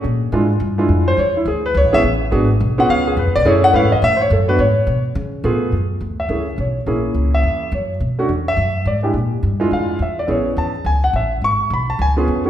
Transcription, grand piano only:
0.33 G#3 D4 E4 F4
0.78 G#3 D4 E4 F4
1.08 C5
1.19 C#5
1.37 E4
1.48 G#4
1.66 B4
1.77 C#5
1.92 B3 C#4 E4 G#4 E5
2.31 B3 D4 F#4 G#4
2.78 B3 C#4 F4 G#4 F#5
2.90 F5
3.07 G#4
3.18 B4
3.36 D5
3.45 A3 C#4 E4 G#4 C#5
3.64 F#5
3.73 A3 C#4 E4 B4 F5
3.92 D#5
4.04 E5
4.17 C5
4.21 C#5
4.33 A4
4.48 B3 D4 F#4 B4
4.60 C#5
5.44 A3 B3 F4 G#4
6.20 E5
6.30 A3 C#4 E4 G#4
6.60 C#5
6.87 A#3 C#4 E4 G#4
7.34 E5
7.75 C#5
8.19 A3 C#4 D4 F#4
8.48 E5
8.87 D5
9.03 G#3 D4 E4 G4
9.60 G#3 D4 E4 F4
9.73 F5
10.02 E5
10.19 D5
10.27 B3 C#4 E4 G#4 C#5
10.58 A5
10.86 G#5
11.04 F#5
11.16 E5
11.44 C#6
11.74 B5
11.90 A5
12.02 G#5
12.17 B3 C#4 F4 G#4
12.45 A3 C#4 E4 F#4

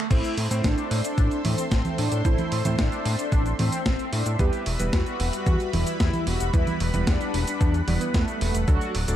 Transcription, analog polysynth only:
0.11 E4
0.64 D4
1.04 D4
1.45 C4
1.72 C4
1.98 D4
2.25 E4
2.79 D4
3.19 D4
3.59 C4
3.86 C4
4.12 D4
4.39 G4
4.93 F#4
5.33 F#4
5.73 E4
6.00 E4
6.27 F#4
6.54 E4
7.07 D4
7.47 D4
7.88 B3
8.14 A3
8.41 A3
8.68 F#4

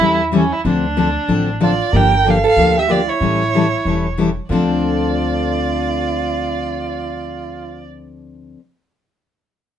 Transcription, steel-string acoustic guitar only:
0.00 E3 G3 C#4 E4 A4
0.32 E3 G3 C#4 E4 A4
0.65 D3 F3 C4 D4 A4
0.97 D3 F3 C4 D4 A4
1.28 D3 F3 C4 D4 A4
1.60 D3 F3 C4 D4 A4
1.94 D3 F3 A#3 D4 G4
2.26 D3 F3 A#3 D4 G4
2.58 D3 F3 A#3 D4 G4
2.88 D3 F3 A#3 D4 G4
3.22 E3 G3 C#4 E4 A4
3.54 E3 G3 C#4 E4 A4
3.86 E3 G3 C#4 E4 A4
4.18 E3 G3 C#4 E4 A4
4.49 D3 F3 C4 D4 A4

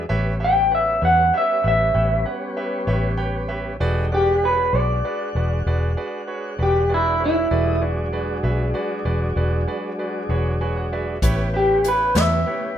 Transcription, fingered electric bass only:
0.10 A1
1.02 E2
1.64 A1
1.95 A1
2.87 A1
3.80 E1
4.73 B1
5.35 E1
5.66 E1
6.59 E1
7.51 E1
8.43 B1
9.05 E1
9.36 E1
10.29 E1
11.22 A1
12.15 E2

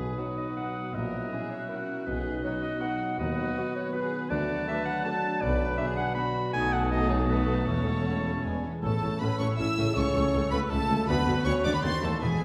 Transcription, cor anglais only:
Already playing: B4
0.95 E5
2.07 D#5
3.19 B4
4.30 A5
5.42 B4
6.54 A5
8.44 G#5
8.82 A4
9.20 B4
9.38 C#5
9.57 E5
9.94 C#5
10.52 B4
10.70 A4
11.08 B4
11.45 C#5
11.64 D5
11.75 B4
11.85 C5
12.04 A4
12.23 G#4

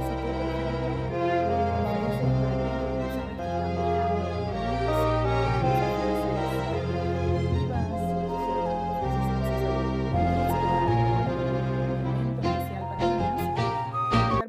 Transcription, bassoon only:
0.00 G3
0.37 E3
1.12 F3
1.49 A#3
1.86 G#3
2.22 C3
3.39 F3
3.77 A#3
4.15 G#3
4.53 A#3
4.88 D#4
5.25 C#4
5.63 C4
5.81 G#3
6.37 G3
6.66 E3
6.73 F3

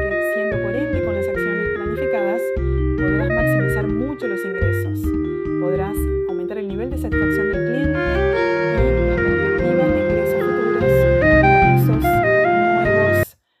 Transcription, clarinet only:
0.10 D#5
0.52 C#5
0.94 C5
1.36 A#4
1.77 G#4
1.97 C5
2.58 G4
2.98 A#4
3.20 C#5
3.30 D#5
3.60 A#4
3.82 G4
4.22 A#4
4.53 A#4
5.06 G4
7.12 A#4
7.54 C#5
8.78 C5
9.18 A#4
9.59 C5
10.41 G#4
10.82 C5
11.22 D#5
11.43 G5
12.04 F5
12.24 D#5
12.45 F5
12.85 D#5

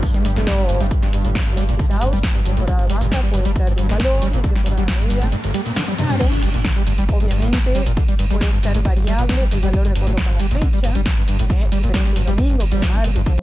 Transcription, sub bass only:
0.25 G1
0.36 G1
0.69 G1
0.81 G1
1.13 G1
1.25 G1
1.57 G1
1.69 G1
2.01 G1
2.13 G1
2.45 G1
2.57 G1
2.90 G1
3.01 G1
3.34 G1
3.45 G1
3.78 G1
3.89 G1
4.22 G1
4.33 G1
4.66 G1
4.78 G1
5.10 G1
5.22 G1
6.42 G1
6.54 G1
6.87 G1
6.98 G1
7.31 G1
7.42 G1
7.75 G1
7.86 G1
8.19 G1
8.31 G1
8.63 G1
8.75 G1
9.07 G1
9.19 G1
9.51 G1
9.63 G1
9.95 G1
10.07 G1
10.40 G1
10.51 G1
10.84 G1
10.95 G1
11.28 G1
11.39 G1
11.72 G1
11.83 G1
12.16 G1
12.28 G1
12.60 G1
12.72 G1
13.04 G1
13.16 G1

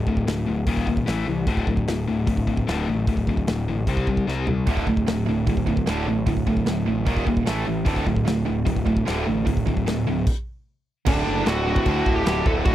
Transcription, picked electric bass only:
0.07 D1
0.27 D1
0.48 D1
0.67 D#1
1.08 A1
1.28 C2
1.47 D1
1.67 D1
1.88 D1
2.08 D1
2.28 D1
2.68 D1
2.88 A1
3.07 D1
3.27 D1
3.49 D1
3.68 A1
3.87 C2
4.28 C2
4.48 C2
4.67 D1
4.87 D1
5.07 D1
5.27 D1
5.47 D1
5.88 D1
6.07 A1
6.27 D1
6.47 D1
6.67 D1
6.87 A1
7.07 D#1
7.48 A1
7.67 A1
7.86 D1
8.07 D1
8.27 D1
8.48 D1
8.67 D1
9.08 D1
9.28 A1
9.47 D1
9.67 D1
9.87 D1
10.07 D1
11.07 D1
11.27 F#1
11.46 D1
11.86 D2
12.07 D1
12.26 D1
12.46 D1
12.66 D1

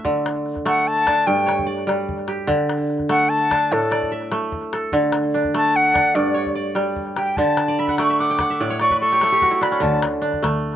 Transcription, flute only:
0.68 F#5
0.88 A5
1.27 G5
3.10 F#5
3.29 A5
3.73 A4
5.57 A5
5.76 F#5
6.15 D5
7.17 G5
7.37 A5
7.80 B5
7.99 C#6
8.20 D6
8.81 C#6
9.01 C#6
9.63 B5
9.83 A5

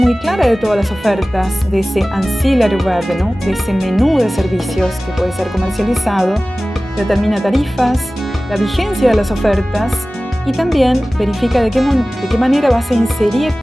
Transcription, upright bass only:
0.04 E2
0.43 C#2
0.65 B1
0.83 D#2
1.04 C#2
1.23 B1
1.62 C#2
2.01 G#1
2.23 B1
2.41 C#2
2.80 D#2
3.20 F#1
3.60 A#1
3.81 C#2
3.99 A#1
4.39 A#1
4.78 B1
5.18 F#1
5.58 G#1
5.97 D#2
6.37 E2
6.76 B1
7.16 D#2
7.56 B1
7.95 C#2
8.34 A#1
8.74 G#1
9.14 E1
9.54 F#1
9.93 C#2
10.33 A#1
10.72 A#1
11.12 B1
11.51 F#1
11.91 G#1
12.31 D#2
12.71 E2
13.10 B1
13.50 D#2

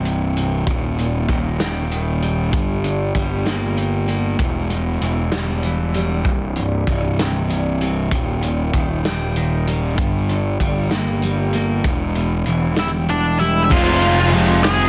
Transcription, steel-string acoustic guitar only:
Already playing: C2 C3
0.05 G2
0.38 C3
0.68 D#2
0.99 A#2
1.29 D#3
1.60 G3
1.91 D#3
2.22 G3
2.53 G2
2.84 D3
3.15 G3
3.45 A#3
3.77 G3
4.08 A#3
4.39 E2
4.70 B2
5.01 E3
5.32 G3
5.64 E3
5.95 G3
6.27 C2
6.57 G2
6.89 G2
7.20 C3
7.49 G2
7.81 C3
8.12 D#2
8.43 A#2
8.74 D#3
9.05 G3
9.36 D#3
9.67 G3
9.99 G2
10.29 D3
10.61 G3
10.92 A#3
11.23 G3
11.54 A#3
11.85 E2
12.16 B2
12.47 E3
12.79 G3
13.10 E3
13.41 G3

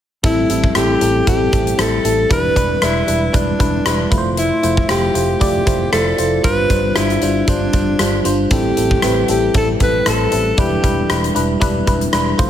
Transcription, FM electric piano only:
0.23 A2 G3 C4 E4 A4
0.49 G3 C4 E4 A4
0.75 G3 C4 E4 A4
1.00 G3 C4 E4 A4
1.27 G3 C4 E4 A4
1.52 G3 C4 E4 A4
1.78 G3 C4 E4 A4
2.04 G3 C4 E4 A4
2.29 E3 G3 D4 E4 B4
2.55 G3 D4 E4 B4
2.81 G3 D4 E4 B4
3.07 G3 D4 E4 B4
3.33 G3 D4 E4 B4
3.59 G3 D4 E4 B4
3.85 G3 D4 E4 B4
4.11 A3 E4 F4 B4
4.18 C5
4.63 A3 E4 F4 C5
4.88 A3 E4 F4 C5
5.14 A3 E4 F4 C5
5.40 A3 E4 F4 D5
5.66 A3 E4 F4 C5
5.92 A3 E4 F4 C5
6.17 A3 E4 F4 C5
6.43 G2 G3 D4 F4 C5
6.70 G3 D4 F4 C5
6.96 G3 D4 F4 C5
7.22 G3 D4 F4 C5
7.47 G3 D4 F4 C5
7.73 G3 D4 F4 C5
7.99 G3 D4 F4 C5
8.24 G3 D4 F4 C5
8.51 A2 G3 C4 E4 A4
8.77 G3 C4 E4 A4
9.02 G3 C4 E4 B4
9.28 G3 C4 E4 A4
9.54 G3 C4 E4 A4
9.79 G3 C4 E4 A4
10.05 G3 C4 E4 A4
10.31 G3 C4 E4 A4
10.57 E3 G3 D4 E4 B4
10.82 G3 D4 E4 B4
11.09 G3 D4 E4 B4
11.34 G3 D4 E4 B4
11.60 G3 D4 E4 B4
11.86 G3 D4 E4 B4
12.13 G3 D4 E4 B4
12.38 A3 E4 F4 C5

